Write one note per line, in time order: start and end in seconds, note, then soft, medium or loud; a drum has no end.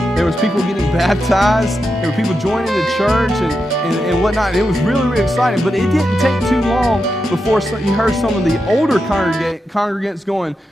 0.00 0.14 B1 loud
0.00 0.15 D3 soft
0.00 0.16 B3 soft
0.00 0.16 D4 medium
0.00 0.16 F#4 medium
0.00 0.36 G#4 medium
0.00 0.37 G#4 medium
0.16 0.25 E2 medium
0.16 0.57 B2 medium
0.16 0.56 D3 medium
0.16 0.57 G#3 medium
0.16 0.58 B3 medium
0.16 0.58 E4 medium
0.16 high conga soft
0.16 long guiro medium
0.16 claves medium
0.16 maracas medium
0.26 0.76 E3 medium
0.37 0.78 D4 medium
0.37 0.57 E4 medium
0.37 high conga soft
0.37 maracas medium
0.57 0.78 D3 soft
0.57 0.78 G#3 medium
0.57 0.78 B3 medium
0.57 0.77 E4 medium
0.57 1.00 G#4 loud
0.57 high conga medium
0.57 short guiro medium
0.57 maracas medium
0.78 1.38 B1 loud
0.78 0.99 D3 medium
0.78 0.99 G#3 medium
0.78 0.99 B3 medium
0.78 0.99 E4 medium
0.78 1.19 G#4 medium
0.78 high conga soft
0.78 short guiro medium
0.78 maracas soft
0.99 1.19 F#4 medium
0.99 muted steel-string acoustic guitar stroke medium
0.99 high conga soft
0.99 long guiro medium
0.99 claves medium
0.99 maracas medium
1.20 1.40 D3 medium
1.20 1.40 G#3 medium
1.20 1.41 B3 medium
1.20 1.40 E4 medium
1.20 2.04 E4 medium
1.20 1.61 B4 medium
1.20 high conga soft
1.41 1.81 B1 medium
1.41 1.82 D3 medium
1.41 1.82 G#3 medium
1.41 1.83 B3 medium
1.41 1.83 E4 medium
1.41 high conga medium
1.41 short guiro medium
1.41 claves medium
1.41 maracas medium
1.62 1.82 C5 medium
1.62 high conga medium
1.62 short guiro medium
1.62 maracas soft
1.82 1.92 A1 loud
1.82 2.23 E3 medium
1.82 2.24 A3 medium
1.82 2.23 C4 medium
1.82 2.24 C4 medium
1.82 2.24 E4 medium
1.82 high conga soft
1.82 long guiro medium
1.82 maracas medium
1.93 2.42 A2 medium
2.04 high conga soft
2.04 claves medium
2.04 maracas medium
2.24 2.44 E3 medium
2.24 2.45 A3 medium
2.24 2.44 C4 medium
2.24 2.65 E4 medium
2.24 2.44 E4 medium
2.24 high conga medium
2.24 short guiro medium
2.24 maracas medium
2.45 3.05 E2 loud
2.45 2.65 A3 medium
2.45 2.65 C4 medium
2.45 2.65 E4 medium
2.45 2.66 G4 medium
2.45 high conga soft
2.45 short guiro medium
2.45 maracas soft
2.66 2.87 A4 medium
2.66 3.10 C5 loud
2.66 muted steel-string acoustic guitar stroke medium
2.66 high conga soft
2.66 long guiro medium
2.66 maracas medium
2.87 3.07 A3 medium
2.87 3.07 C4 medium
2.87 3.07 E4 medium
2.87 3.28 C5 medium
2.87 high conga soft
2.87 claves medium
3.07 3.47 C2 loud
3.07 3.49 E3 soft
3.07 3.49 A3 soft
3.07 3.49 C4 soft
3.07 3.49 E4 medium
3.07 3.28 B4 medium
3.07 high conga medium
3.07 short guiro medium
3.07 maracas medium
3.28 3.69 F#4 medium
3.28 3.67 A4 medium
3.28 high conga medium
3.28 short guiro medium
3.28 maracas soft
3.49 3.59 D2 loud
3.49 3.90 D3 medium
3.49 3.91 A3 medium
3.49 3.91 D4 medium
3.49 3.91 F#4 medium
3.49 high conga soft
3.49 long guiro medium
3.49 claves medium
3.49 maracas medium
3.59 4.09 D3 medium
3.70 4.11 D4 medium
3.70 3.90 F#4 medium
3.70 high conga soft
3.70 maracas medium
3.91 4.11 D3 soft
3.91 4.11 A3 soft
3.91 4.12 D4 soft
3.91 4.11 F#4 medium
3.91 4.33 A4 loud
3.91 high conga medium
3.91 short guiro medium
3.91 maracas medium
4.11 4.71 A1 medium
4.11 4.32 A3 medium
4.11 4.32 D4 medium
4.11 4.52 F#4 medium
4.11 4.32 F#4 medium
4.11 high conga soft
4.11 short guiro medium
4.11 maracas soft
4.33 4.74 B4 medium
4.33 muted steel-string acoustic guitar stroke medium
4.33 high conga soft
4.33 long guiro medium
4.33 claves medium
4.33 maracas medium
4.54 4.74 A3 medium
4.54 4.74 D4 medium
4.54 4.74 F#4 medium
4.54 4.94 A4 medium
4.54 high conga soft
4.54 maracas medium
4.74 5.14 D2 loud
4.74 5.15 D3 soft
4.74 5.16 A3 soft
4.74 5.16 D4 medium
4.74 5.16 F#4 soft
4.74 5.58 A4 medium
4.74 high conga medium
4.74 short guiro medium
4.74 claves medium
4.74 maracas medium
4.95 5.15 D5 medium
4.95 high conga medium
4.95 short guiro medium
4.95 maracas soft
5.15 5.25 B1 loud
5.15 5.57 B2 medium
5.15 5.56 D3 medium
5.15 5.57 B3 medium
5.15 5.57 D4 medium
5.15 5.58 F#4 medium
5.15 high conga soft
5.15 long guiro medium
5.15 maracas medium
5.26 5.76 B2 medium
5.36 high conga soft
5.36 claves medium
5.57 5.78 D3 medium
5.57 5.77 B3 medium
5.57 5.77 D4 medium
5.57 5.98 F#4 medium
5.57 5.76 F#4 medium
5.57 high conga medium
5.57 short guiro medium
5.57 maracas medium
5.78 6.38 F#2 loud
5.78 5.99 D3 medium
5.78 5.99 B3 medium
5.78 5.98 D4 medium
5.78 5.98 F#4 medium
5.78 6.02 F#4 medium
5.78 high conga soft
5.78 short guiro medium
5.78 maracas soft
5.99 6.20 B4 medium
5.99 6.41 B4 loud
5.99 muted steel-string acoustic guitar stroke medium
5.99 high conga soft
5.99 long guiro medium
5.99 maracas medium
6.20 6.39 D3 medium
6.20 6.40 B3 medium
6.20 6.40 D4 medium
6.20 6.40 F#4 medium
6.20 6.61 D5 medium
6.20 high conga soft
6.20 claves medium
6.20 maracas medium
6.40 6.80 A1 loud
6.40 6.82 D3 medium
6.40 6.82 B3 soft
6.40 6.82 D4 medium
6.40 6.82 F#4 medium
6.40 6.61 A4 medium
6.40 high conga medium
6.40 short guiro medium
6.40 maracas medium
6.62 7.01 G4 medium
6.62 high conga medium
6.62 short guiro medium
6.62 maracas soft
6.82 6.92 G1 medium
6.82 7.23 B2 medium
6.82 7.23 D3 medium
6.82 7.23 G3 medium
6.82 7.24 B3 medium
6.82 7.24 G4 medium
6.82 high conga soft
6.82 long guiro medium
6.82 claves medium
6.82 maracas medium
6.93 7.42 G2 medium
7.03 7.44 D4 medium
7.03 7.23 F#4 medium
7.03 high conga soft
7.24 7.44 D3 soft
7.24 7.45 G3 medium
7.24 7.44 B3 medium
7.24 7.66 G4 medium
7.24 7.44 G4 medium
7.24 high conga medium
7.24 short guiro medium
7.24 maracas medium
7.45 8.04 D2 medium
7.45 7.65 D3 medium
7.45 7.65 G3 medium
7.45 7.65 B3 medium
7.45 7.65 G4 medium
7.45 7.86 G4 medium
7.45 high conga soft
7.45 short guiro medium
7.45 maracas soft
7.66 8.05 A4 medium
7.66 muted steel-string acoustic guitar stroke medium
7.66 high conga soft
7.66 long guiro medium
7.66 claves medium
7.66 maracas medium
7.87 8.06 D3 medium
7.87 8.07 G3 medium
7.87 8.07 B3 medium
7.87 8.07 G4 medium
7.87 8.27 B4 medium
7.87 high conga soft
7.87 maracas medium
8.07 8.47 G#1 medium
8.07 8.48 D3 medium
8.07 8.49 G3 soft
8.07 8.49 B3 medium
8.07 8.91 G4 medium
8.07 8.49 G4 medium
8.07 high conga medium
8.07 short guiro medium
8.07 claves medium
8.07 maracas medium
8.28 8.49 C#5 medium
8.28 high conga medium
8.28 short guiro medium
8.28 maracas soft
8.49 8.59 A1 loud
8.49 8.89 E3 medium
8.49 8.90 A3 medium
8.49 8.90 C#4 medium
8.49 8.91 E4 medium
8.49 high conga soft
8.49 long guiro medium
8.49 maracas medium
8.70 high conga soft
8.70 claves medium
8.90 9.11 E3 soft
8.90 9.11 A3 medium
8.90 9.11 C#4 medium
8.90 9.31 E4 medium
8.90 9.10 E4 medium
8.90 high conga medium
8.90 short guiro medium
8.90 maracas medium
9.11 9.52 E2 loud
9.11 9.31 A3 medium
9.11 9.31 C#4 medium
9.11 9.32 E4 medium
9.11 9.51 E4 medium
9.11 high conga soft
9.11 short guiro medium
9.11 maracas soft
9.32 9.52 A4 medium
9.32 muted steel-string acoustic guitar stroke medium
9.32 high conga soft
9.32 long guiro medium
9.32 maracas medium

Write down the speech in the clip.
There was people getting baptized. There were people joining the church and, and, and whatnot. And it was really, really exciting. But it didn't take too long before you heard some of the older congregants going,